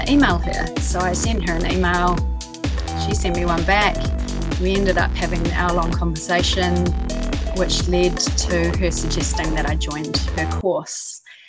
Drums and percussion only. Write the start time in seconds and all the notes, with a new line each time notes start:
0.06 open hi-hat, tambourine, cabasa
0.20 closed hi-hat, cabasa
0.30 kick, closed hi-hat, tambourine, cabasa
0.43 snare
0.53 open hi-hat, tambourine, cabasa
0.67 closed hi-hat, cabasa
0.76 kick, snare, closed hi-hat, tambourine, cabasa
0.90 closed hi-hat, cabasa
1.00 cross-stick, open hi-hat, tambourine, cabasa
1.14 closed hi-hat, open hi-hat, cabasa
1.24 kick, closed hi-hat, tambourine, cabasa
1.47 open hi-hat, tambourine, cabasa
1.61 snare, closed hi-hat, cabasa
1.70 kick, snare, closed hi-hat, tambourine, cabasa
1.84 closed hi-hat, cabasa
1.94 open hi-hat, tambourine, cabasa
2.08 closed hi-hat, cabasa
2.17 kick, closed hi-hat, tambourine, cabasa
2.41 open hi-hat, tambourine, cabasa
2.54 closed hi-hat, cabasa
2.64 kick, snare, closed hi-hat, tambourine, cabasa
2.78 cross-stick, closed hi-hat, cabasa
2.88 open hi-hat, tambourine, cabasa
3.01 closed hi-hat, cabasa
3.11 kick, closed hi-hat, tambourine, cabasa
3.35 kick, open hi-hat, tambourine, cabasa
3.48 snare, closed hi-hat, cabasa
3.58 kick, snare, closed hi-hat, tambourine, cabasa
3.71 closed hi-hat, cabasa
3.81 cross-stick, open hi-hat, tambourine, cabasa
3.95 closed hi-hat, cabasa
4.05 kick, closed hi-hat, tambourine, cabasa
4.18 snare, cabasa
4.28 open hi-hat, tambourine, cabasa
4.42 closed hi-hat, cabasa
4.51 kick, snare, closed hi-hat, tambourine, cabasa
4.65 closed hi-hat, cabasa
4.75 cross-stick, open hi-hat, tambourine, cabasa
4.89 closed hi-hat, open hi-hat, cabasa
4.99 kick, closed hi-hat, tambourine, cabasa
5.22 open hi-hat, tambourine, cabasa
5.36 snare, closed hi-hat, cabasa
5.45 kick, snare, closed hi-hat, tambourine, cabasa
5.59 closed hi-hat, cabasa
5.69 cross-stick, open hi-hat, tambourine, cabasa
5.82 closed hi-hat, cabasa
5.92 kick, closed hi-hat, tambourine, cabasa
6.16 open hi-hat, tambourine, cabasa
6.29 closed hi-hat, cabasa
6.39 kick, snare, closed hi-hat, tambourine, cabasa
6.53 cross-stick, closed hi-hat, cabasa
6.63 open hi-hat, tambourine, cabasa
6.76 closed hi-hat, cabasa
6.86 kick, closed hi-hat, tambourine, cabasa
7.10 open hi-hat, tambourine, cabasa
7.23 closed hi-hat, cabasa
7.33 kick, snare, closed hi-hat, tambourine, cabasa
7.47 closed hi-hat, cabasa
7.57 open hi-hat, tambourine, cabasa
7.70 closed hi-hat, cabasa
7.80 kick, closed hi-hat, tambourine, cabasa
7.93 snare
8.03 open hi-hat, tambourine, cabasa
8.17 cross-stick, closed hi-hat, cabasa
8.26 kick, snare, closed hi-hat, tambourine, cabasa
8.40 closed hi-hat, cabasa
8.50 cross-stick, open hi-hat, tambourine, cabasa
8.64 closed hi-hat, open hi-hat, cabasa
8.74 kick, closed hi-hat, tambourine, cabasa
8.97 open hi-hat, tambourine, cabasa
9.11 snare, closed hi-hat, cabasa
9.20 kick, snare, closed hi-hat, tambourine, cabasa
9.34 closed hi-hat, cabasa
9.44 cross-stick, open hi-hat, tambourine, cabasa
9.58 closed hi-hat, cabasa
9.67 kick, closed hi-hat, tambourine, cabasa
9.91 open hi-hat, tambourine, cabasa
10.04 closed hi-hat, cabasa
10.14 kick, snare, closed hi-hat, tambourine, cabasa
10.28 cross-stick, closed hi-hat, cabasa
10.38 open hi-hat, tambourine, cabasa
10.51 closed hi-hat, cabasa